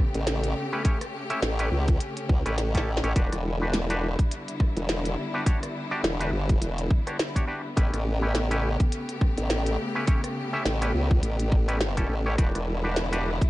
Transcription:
Already playing: C#3 A3 B3 G4
0.14 A1, closed hi-hat
0.27 snare, closed hi-hat
0.44 closed hi-hat
0.72 C#4 E4 G4 B4
0.85 C#4 E4 G4 C#5, kick, closed hi-hat
1.01 cross-stick, closed hi-hat
1.30 C#4 E4 G4 E5, closed hi-hat
1.42 A1, snare, closed hi-hat
1.59 C#4 E4 G4 B4, closed hi-hat
1.72 C#2
1.88 kick, closed hi-hat
2.00 closed hi-hat
2.17 closed hi-hat
2.29 C#2, kick
2.46 A1 C#4 E4 G4 B4, cross-stick, closed hi-hat
2.58 snare, closed hi-hat
2.75 C#4 E4 G4 A4, kick, snare, closed hi-hat
2.97 snare
3.04 A1 C#4 E4 G4 C#5, closed hi-hat
3.16 E1 D3 G3 B3 D4 E4 F#4 G4 B4, kick, closed hi-hat
3.32 E1, cross-stick, closed hi-hat
3.61 D4 F#4 G4 B4
3.73 snare, closed hi-hat
3.90 D4 F#4 G4 B4, closed hi-hat
4.19 kick, closed hi-hat
4.31 closed hi-hat
4.48 closed hi-hat
4.60 kick, cross-stick
4.76 E1, closed hi-hat
4.89 snare, closed hi-hat
5.05 closed hi-hat
5.34 D4 F#4 G4 B4
5.46 D4 F#4 G4 C#5, kick, closed hi-hat
5.63 cross-stick, closed hi-hat
5.91 D4 F#4 G4 D5
6.04 E1, snare, closed hi-hat
6.20 D4 F#4 G4 B4, closed hi-hat
6.32 G1
6.49 kick, closed hi-hat
6.61 E1, closed hi-hat
6.78 closed hi-hat
6.90 kick
7.07 D4 F#4 G4 C#5, cross-stick, closed hi-hat
7.19 snare, closed hi-hat
7.35 D4 F#4 G4 C#5, kick, closed hi-hat
7.47 D4 F#4 G4 B4
7.76 A1 C#3 A3 C#4 E4 G4 B4, kick, closed hi-hat
7.93 A1, cross-stick, closed hi-hat
8.22 C#4 E4 G4 B4
8.35 snare, closed hi-hat
8.51 C#4 E4 G4 B4, closed hi-hat
8.80 kick, closed hi-hat
8.92 closed hi-hat
9.09 closed hi-hat
9.21 kick, cross-stick
9.38 A1, closed hi-hat
9.50 snare, closed hi-hat
9.66 closed hi-hat
9.95 C#4 E4 G4 B4
10.07 C#4 E4 G4 C#5, kick, closed hi-hat
10.24 cross-stick, closed hi-hat
10.53 C#4 E4 G4 E5
10.65 A1, snare, closed hi-hat
10.82 C#4 E4 G4 B4, closed hi-hat
10.94 C#2
11.11 kick
11.23 A1, closed hi-hat
11.40 closed hi-hat
11.52 kick
11.68 C#4 E4 G4 B4, cross-stick, closed hi-hat
11.81 snare, closed hi-hat
11.97 C#4 E4 G4 A4, kick, closed hi-hat
12.09 A1
12.26 C#4 E4 G4 C#5
12.38 E1 D3 G3 D4 E4 F#4 G4 B4, kick, closed hi-hat
12.55 E1, cross-stick, closed hi-hat
12.84 D4 F#4 G4 B4
12.96 snare, closed hi-hat
13.12 D4 F#4 G4 B4, closed hi-hat
13.41 kick, closed hi-hat

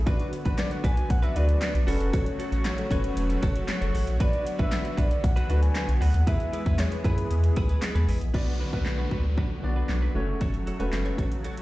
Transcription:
0.06 B1 D3 F#3 B3 D4 F#4 B4, kick, closed hi-hat
0.20 closed hi-hat
0.32 B4, muted clean electric guitar stroke, closed hi-hat
0.45 A1 D4 F#4 B4, kick, closed hi-hat
0.58 D5, muted clean electric guitar stroke, snare, clap, closed hi-hat
0.71 F#5, muted clean electric guitar stroke, closed hi-hat
0.84 B1 D4 F#4 B4 G#5, kick, closed hi-hat
0.97 muted clean electric guitar stroke, closed hi-hat
1.10 B1 F#5, muted clean electric guitar stroke, kick, closed hi-hat
1.22 D4 F#4 B4 E5, closed hi-hat
1.35 D2 D4 F#4 B4 D5, closed hi-hat
1.48 muted clean electric guitar stroke, closed hi-hat
1.61 muted clean electric guitar stroke, snare, clap, closed hi-hat
1.74 B1, muted clean electric guitar stroke, closed hi-hat
1.87 F#1 C#3 A3 C#4 F#4 A4 B4 C#5, open hi-hat
2.00 F1, muted clean electric guitar stroke, closed hi-hat
2.13 F#1 F#4 A4 C#5, kick, closed hi-hat
2.26 muted clean electric guitar stroke, closed hi-hat
2.39 F#4 A4 C#5, closed hi-hat
2.52 A1 F#4 A4 C#5, closed hi-hat
2.65 snare, clap, closed hi-hat
2.78 F#4 A4, muted clean electric guitar stroke, closed hi-hat
2.91 F#1 C#4 F#4 A4 B4 C#5, kick, closed hi-hat
3.04 muted clean electric guitar stroke, closed hi-hat
3.17 E1, muted clean electric guitar stroke, closed hi-hat
3.29 muted clean electric guitar stroke, closed hi-hat
3.42 F#1 F#4 A4 C#5, kick, closed hi-hat
3.55 F#4 A4 C#5, closed hi-hat
3.68 C#5, snare, clap, closed hi-hat
3.81 F#1 F#4 A4 C#5, closed hi-hat
3.94 A1 F#4 A4 C#5, open hi-hat
4.07 A#1, closed hi-hat
4.20 B1 D3 B3 D4 F#4 B4 D5, kick, closed hi-hat
4.33 closed hi-hat
4.46 muted clean electric guitar stroke, closed hi-hat
4.59 A1 D4 F#4 B4 E5, kick, closed hi-hat
4.72 snare, clap, closed hi-hat
4.84 muted clean electric guitar stroke, closed hi-hat
4.91 E5
4.97 B1 D4 F#4 B4 D5, kick, closed hi-hat
5.11 muted clean electric guitar stroke, closed hi-hat
5.23 B1 F#5, muted clean electric guitar stroke, kick, closed hi-hat
5.36 D4 F#4 B4, closed hi-hat
5.49 D2 D4 F#4 B4, closed hi-hat
5.62 G#5, muted clean electric guitar stroke, closed hi-hat
5.75 muted clean electric guitar stroke, snare, clap, closed hi-hat
5.88 B1, muted clean electric guitar stroke, closed hi-hat
6.01 D2 D4 F#4 B4 F#5, open hi-hat
6.14 D#2, muted clean electric guitar stroke, closed hi-hat
6.27 E2 E3 E4 G#4 B4 E5, kick, closed hi-hat
6.40 muted clean electric guitar stroke, closed hi-hat
6.53 E4 G#4 B4, closed hi-hat
6.66 E2 E4 G#4 B4, kick, closed hi-hat
6.79 C#5, snare, clap, closed hi-hat
6.91 G#4 B4, muted clean electric guitar stroke, closed hi-hat
7.04 F#2 E4 G#4 B4, kick, closed hi-hat
7.18 muted clean electric guitar stroke, closed hi-hat
7.30 E2, muted clean electric guitar stroke, closed hi-hat
7.43 muted clean electric guitar stroke, closed hi-hat
7.56 D2 E4 G#4 B4, kick, closed hi-hat
7.69 E4 G#4 B4, closed hi-hat
7.82 muted clean electric guitar stroke, snare, clap, closed hi-hat
7.95 E2 E4 G#4 B4, closed hi-hat
8.08 A1 E4 G#4 B4, open hi-hat
8.21 A#1, muted clean electric guitar stroke, closed hi-hat
8.34 B1 F#3 B3 D4 F#4 B4 D5, kick, crash, downlifter
8.60 D4 F#4 B4
8.73 D2 B3 D4 F#4 B4, kick
8.86 B1, snare, clap
8.98 D4 F#4 B4
9.11 D2 D4 F#4 B4, kick
9.24 muted clean electric guitar stroke
9.37 D4 F#4 B4, kick
9.51 muted clean electric guitar stroke
9.63 B1 B3 D4 F#4 D5, muted clean electric guitar stroke
9.76 D4 F#4 B4
9.89 B1, muted clean electric guitar stroke, snare, clap
10.02 D4 F#4 B4
10.15 F#1 C#3 A3 C#4 F#4 C#5
10.28 muted clean electric guitar stroke
10.41 F#1 F#4 A4 C#5, kick, closed hi-hat
10.54 closed hi-hat
10.67 F#4 A4 C#5, closed hi-hat
10.79 E1 A3 C#4 F#4 A4 B4 C#5, closed hi-hat
10.93 F#1, muted clean electric guitar stroke, snare, clap, closed hi-hat
11.05 F#4 A4 C#5, closed hi-hat
11.18 A1 F#4 A4 C#5, kick, closed hi-hat
11.31 muted clean electric guitar stroke, closed hi-hat
11.44 F#4 A4 C#5, closed hi-hat
11.57 muted clean electric guitar stroke, closed hi-hat

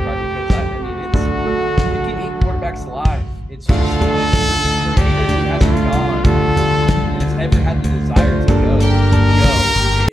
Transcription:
Already playing: F1 F2 C3 A3 C4 F4 G4 A4
0.50 kick, snare
0.83 F#4
1.13 D2 D3 F#3 A3 D4 F#4 A4, kick
1.45 A3 D4 F#4 A4
1.78 kick, snare
2.42 kick
3.05 kick, crash
3.69 D2 D3 F3 A3 D4 F4 A4 F5, kick, crash
4.01 A3 D4 F4 A4, closed hi-hat, floor tom
4.16 D#4 D#5
4.33 F4 F5, kick, snare, closed hi-hat
4.65 D2 D#4 D#5, closed hi-hat
4.97 D2 D4 G4 D5, kick, closed hi-hat
5.29 D2, closed hi-hat, floor tom
5.60 D2 A3 D4 F4 A4, kick, snare, closed hi-hat
5.77 closed hi-hat
5.93 C2, closed hi-hat
6.25 D2 D3 G3 A3 D4 F4 G4 A4, kick, closed hi-hat
6.56 A3 D4 F4 G4, closed hi-hat, floor tom
6.88 kick, snare, closed hi-hat
7.20 D2, closed hi-hat
7.52 D2, kick, closed hi-hat
7.84 D2, closed hi-hat
8.16 D2 A3 D4 F4 C5, kick, snare, closed hi-hat
8.48 G1 G2 G3 A#3 D4 G4 A4, kick, closed hi-hat
8.80 G4 A#4 G5, closed hi-hat
9.12 A#3 D4 G4 A5, closed hi-hat, floor tom
9.28 D#4 D#5
9.44 F4 F5, kick, snare, closed hi-hat
9.76 G1 G4 G5, closed hi-hat
9.92 closed hi-hat

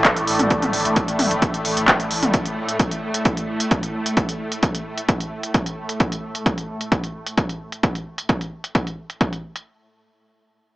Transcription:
Already playing: A2 A3 E4 A4 D5 A5
0.05 kick, clap, closed hi-hat
0.17 closed hi-hat
0.27 A1, open hi-hat
0.39 A1, closed hi-hat, mid tom
0.50 kick, closed hi-hat
0.62 closed hi-hat, mid tom
0.73 A1, open hi-hat
0.85 A1, closed hi-hat
0.96 kick, closed hi-hat
1.08 closed hi-hat
1.19 A1, open hi-hat, mid tom
1.31 A1, closed hi-hat
1.42 kick, closed hi-hat
1.54 closed hi-hat
1.65 A1, open hi-hat
1.77 A1, closed hi-hat
1.88 kick, clap, closed hi-hat
2.00 closed hi-hat
2.11 A1, open hi-hat
2.23 A1, closed hi-hat, mid tom
2.34 kick, closed hi-hat
2.46 closed hi-hat
2.69 closed hi-hat
2.79 kick, closed hi-hat
2.91 closed hi-hat
3.14 closed hi-hat
3.25 kick, closed hi-hat
3.37 closed hi-hat
3.60 closed hi-hat
3.71 kick, closed hi-hat
3.83 closed hi-hat
4.06 closed hi-hat
4.17 kick, closed hi-hat
4.29 closed hi-hat
4.52 closed hi-hat
4.63 kick, closed hi-hat
4.75 closed hi-hat
4.98 closed hi-hat
5.09 kick, closed hi-hat
5.21 closed hi-hat
5.43 closed hi-hat
5.54 kick, closed hi-hat
5.66 closed hi-hat
5.89 closed hi-hat
6.00 kick, closed hi-hat
6.12 closed hi-hat
6.35 closed hi-hat
6.46 kick, closed hi-hat
6.58 closed hi-hat
6.81 closed hi-hat
6.92 kick, closed hi-hat
7.04 closed hi-hat
7.27 closed hi-hat
7.37 kick, closed hi-hat
7.49 closed hi-hat
7.72 closed hi-hat
7.83 kick, closed hi-hat
7.95 closed hi-hat
8.18 closed hi-hat
8.29 kick, closed hi-hat
8.41 closed hi-hat
8.64 closed hi-hat
8.75 kick, closed hi-hat
8.87 closed hi-hat
9.10 closed hi-hat
9.21 kick, closed hi-hat
9.33 closed hi-hat
9.56 closed hi-hat

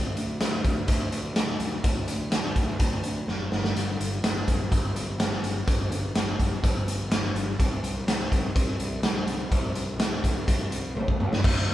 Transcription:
Already playing: D2
0.16 D2, closed hi-hat
0.41 D2, snare, closed hi-hat
0.64 D2, kick, closed hi-hat
0.88 D2, kick, closed hi-hat
1.12 D2, closed hi-hat
1.35 D2, snare, closed hi-hat
1.60 D2, closed hi-hat
1.84 D2, kick, closed hi-hat
2.08 D2, closed hi-hat
2.31 D2, snare, closed hi-hat
2.56 D2, kick, closed hi-hat
2.80 D2, kick, closed hi-hat
3.03 D2, closed hi-hat
3.27 F#1, snare
3.52 G1, snare
3.64 snare
3.76 G1, closed hi-hat
3.99 G1, closed hi-hat
4.23 G1, snare, closed hi-hat
4.48 G1, kick, closed hi-hat
4.72 G1, kick, closed hi-hat
4.94 G1, closed hi-hat
5.19 G1, snare, closed hi-hat
5.42 G1, closed hi-hat
5.67 G1, kick, closed hi-hat
5.90 G1, closed hi-hat
6.14 G1, snare, closed hi-hat
6.40 G1, kick, closed hi-hat
6.63 G1, kick, closed hi-hat
6.86 G1, closed hi-hat
7.10 G1, snare, closed hi-hat
7.34 G1, closed hi-hat
7.59 C2, kick, closed hi-hat
7.83 C2, closed hi-hat
8.07 C2, snare, closed hi-hat
8.32 C2, kick, closed hi-hat
8.55 C2, kick, closed hi-hat
8.80 C2, closed hi-hat
9.03 C2, snare, closed hi-hat
9.26 C2, closed hi-hat
9.51 C2, kick, closed hi-hat
9.74 C2, closed hi-hat
9.98 C2, snare, closed hi-hat
10.24 C2, kick, closed hi-hat
10.48 C2, kick, closed hi-hat
10.71 C2, closed hi-hat
10.95 C2, high tom
11.08 kick
11.20 C#2, mid tom
11.33 snare
11.44 D2, kick, crash
11.67 D2

